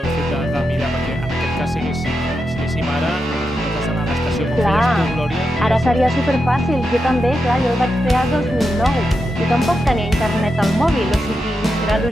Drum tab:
HH |--------|--------|--------|--------|
SD |--------|--------|--------|--------|
BD |--------|--------|--------|--------|

HH |o-o-o-o-|o-o-o-o-|
SD |--o---o-|--o---o-|
BD |o--oo--o|o--oo--o|